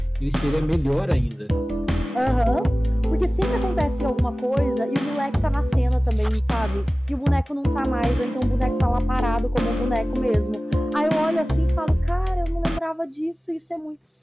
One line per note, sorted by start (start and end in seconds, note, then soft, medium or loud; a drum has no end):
0.00 1.02 E1 loud
0.15 closed hi-hat soft
0.34 snare loud
0.34 closed hi-hat medium
0.54 closed hi-hat soft
0.73 kick medium
0.73 closed hi-hat medium
0.92 closed hi-hat soft
1.11 1.25 G#1 loud
1.11 kick loud
1.11 closed hi-hat medium
1.31 closed hi-hat soft
1.49 1.64 G#3 medium
1.49 1.64 D4 medium
1.49 1.65 E4 medium
1.49 1.65 B4 loud
1.49 kick medium
1.49 closed hi-hat medium
1.69 1.84 E1 soft
1.69 2.24 G#3 medium
1.69 2.24 D4 medium
1.69 2.25 E4 medium
1.69 2.25 D5 medium
1.69 closed hi-hat soft
1.88 2.02 E1 medium
1.88 snare loud
1.88 closed hi-hat medium
2.08 closed hi-hat soft
2.27 2.53 A1 medium
2.27 closed hi-hat medium
2.45 2.99 A3 medium
2.45 2.99 C4 medium
2.45 2.99 G4 medium
2.45 2.99 B4 medium
2.45 closed hi-hat soft
2.65 4.09 A1 loud
2.65 kick loud
2.65 closed hi-hat medium
2.85 closed hi-hat soft
3.03 3.15 A3 medium
3.03 3.15 C4 medium
3.03 3.15 G4 medium
3.03 3.16 A4 medium
3.03 closed hi-hat medium
3.23 closed hi-hat soft
3.41 3.95 A3 medium
3.41 3.95 C4 medium
3.41 3.96 G4 medium
3.41 3.96 B4 medium
3.41 snare loud
3.41 closed hi-hat medium
3.62 closed hi-hat soft
3.80 kick medium
3.80 closed hi-hat medium
3.99 4.52 A3 medium
3.99 4.53 C4 medium
3.99 4.53 G4 medium
3.99 4.53 B4 medium
3.99 closed hi-hat soft
4.19 kick loud
4.19 closed hi-hat medium
4.38 closed hi-hat soft
4.56 5.70 A3 medium
4.56 5.70 C4 medium
4.56 5.71 G4 medium
4.56 5.71 B4 medium
4.56 kick medium
4.56 closed hi-hat medium
4.77 closed hi-hat soft
4.96 snare loud
4.96 closed hi-hat medium
5.15 closed hi-hat soft
5.34 5.55 G1 loud
5.34 kick medium
5.34 closed hi-hat medium
5.54 5.67 C2 medium
5.54 closed hi-hat soft
5.73 7.17 C2 medium
5.73 kick loud
5.73 closed hi-hat medium
5.92 closed hi-hat soft
6.11 closed hi-hat medium
6.31 closed hi-hat soft
6.50 snare loud
6.50 closed hi-hat medium
6.69 closed hi-hat soft
6.88 kick medium
6.88 closed hi-hat medium
7.08 closed hi-hat soft
7.27 7.40 E2 loud
7.27 kick loud
7.27 closed hi-hat medium
7.46 closed hi-hat soft
7.64 7.79 A3 medium
7.64 7.80 D4 medium
7.64 7.80 E4 medium
7.64 7.80 B4 loud
7.64 kick loud
7.64 closed hi-hat medium
7.84 8.00 C2 soft
7.84 8.57 A3 medium
7.84 8.57 D4 medium
7.84 8.57 E4 medium
7.84 8.57 C5 medium
7.84 closed hi-hat soft
8.03 8.17 C2 medium
8.03 snare loud
8.03 closed hi-hat medium
8.23 closed hi-hat soft
8.42 8.68 G1 medium
8.42 closed hi-hat medium
8.61 9.14 A3 medium
8.61 9.14 D4 medium
8.61 9.15 F4 medium
8.61 9.15 C5 medium
8.61 closed hi-hat soft
8.80 10.25 F1 loud
8.80 kick loud
8.80 closed hi-hat medium
9.00 closed hi-hat soft
9.18 9.30 A3 medium
9.18 9.30 D4 medium
9.18 9.31 F4 medium
9.18 9.31 A4 medium
9.18 closed hi-hat medium
9.38 closed hi-hat soft
9.57 10.10 A3 medium
9.57 10.11 D4 medium
9.57 10.11 F4 medium
9.57 10.11 C5 medium
9.57 snare loud
9.57 closed hi-hat medium
9.77 closed hi-hat soft
9.96 closed hi-hat medium
10.15 10.68 A3 medium
10.15 10.68 D4 medium
10.15 10.68 F4 medium
10.15 10.69 C5 medium
10.15 closed hi-hat soft
10.34 kick loud
10.34 closed hi-hat medium
10.54 closed hi-hat soft
10.71 11.85 A3 medium
10.71 11.86 D4 medium
10.71 11.86 F4 medium
10.71 11.87 C5 loud
10.71 kick loud
10.71 closed hi-hat medium
10.92 closed hi-hat soft
11.11 snare loud
11.11 closed hi-hat medium
11.31 closed hi-hat soft
11.50 11.76 C2 medium
11.50 closed hi-hat medium
11.69 closed hi-hat soft
11.88 12.79 E1 loud
11.88 kick loud
11.88 closed hi-hat medium
12.08 closed hi-hat soft
12.27 closed hi-hat medium
12.46 closed hi-hat soft
12.65 snare loud
12.65 closed hi-hat medium